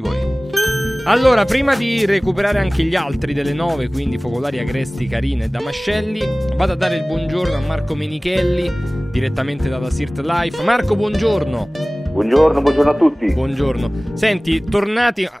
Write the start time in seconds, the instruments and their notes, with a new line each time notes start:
Already playing: reed electric piano D3 G3 C4 F4 A4
0.05 upright bass C2, nylon-string guitar C5
0.21 reed electric piano D3 G3 C4 F4 G4
0.53 nylon-string guitar A4
0.66 upright bass C3, reed electric piano D3 G3 C4 F4 A4
0.84 upright bass A#1
0.99 nylon-string guitar A#4
1.16 nylon-string guitar C5
1.29 upright bass C2
1.60 upright bass F2
1.75 reed electric piano D3 G3 C4 F4 A4
2.22 upright bass C3
2.39 muted upright bass stroke
2.51 upright bass C2, reed electric piano D3 G3 C4 F4 A4
2.98 reed electric piano D3 G3 C4 F4 A4
3.13 upright bass C3, nylon-string guitar A#4
3.30 upright bass A#1
3.44 reed electric piano D3 G3 C4 F4 A4
3.75 upright bass C2
4.05 upright bass F2, reed electric piano D3 G3 C4 F4 A4
4.51 reed electric piano D3 G3 C4 F4 A4
4.67 upright bass C3
4.84 muted upright bass stroke
4.97 upright bass C2
5.44 upright bass C3
5.60 nylon-string guitar B4
5.75 muted upright bass stroke
5.89 upright bass E2, reed electric piano E3 A3 D4 G4 B4
6.04 nylon-string guitar A4
6.20 upright bass C2, reed electric piano E3 A3 D4 G4 C5, nylon-string guitar C5
6.68 upright bass C3
6.82 reed electric piano D3 E3 A3 G4 C5, nylon-string guitar D#5
7.12 upright bass G#1, reed electric piano D3 G3 C4 F4 A#4
7.44 upright bass G#1, nylon-string guitar D5
7.91 upright bass G#2
8.12 nylon-string guitar C5
8.22 muted upright bass stroke
8.35 upright bass C2, reed electric piano D3 G3 C4 F4 C5, nylon-string guitar C5
8.66 upright bass G#1, reed electric piano D3 G3 C4 F4 A#4, nylon-string guitar A#4
8.82 reed electric piano D3 G3 C4 F4 G#4
9.13 upright bass G#2, reed electric piano D3 G3 C4 F4 A#4
9.58 upright bass D#2, reed electric piano D3 G3 C4 F4 A#4
9.90 upright bass D#2
10.38 upright bass D#3
10.54 nylon-string guitar C5
10.69 muted upright bass stroke
10.81 upright bass G2, reed electric piano D3 G3 C4 F4 A#4
11.12 upright bass D#2, reed electric piano D3 G3 C4 F4 C5, nylon-string guitar D5
11.60 upright bass D#3
11.74 reed electric piano D3 G3 C4 F4 A#4, nylon-string guitar D#5
12.05 upright bass F2
12.35 upright bass A#1, reed electric piano E3 A3 D4 G4 C5, nylon-string guitar C5
12.67 nylon-string guitar D5
12.84 upright bass A#2
13.15 muted upright bass stroke
13.27 upright bass D2, reed electric piano E3 A3 D4 G4 C5
13.57 upright bass A#1, reed electric piano E3 A3 D4 G4 C5
13.74 reed electric piano E3 A3 D4 G4 A4
14.04 upright bass A#2, reed electric piano E3 D4 G4 A4 A#4
14.51 upright bass A#1
14.68 upright bass C2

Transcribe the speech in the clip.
voi. Allora, prima di recuperare anche gli altri delle nove, quindi Focolari, Agresti, Carina e Damascelli, vado a dare il buongiorno a Marco Menichelli, direttamente dalla Sirt Life. Marco, buongiorno. Buongiorno, buongiorno a tutti. Buongiorno. Senti, tornati,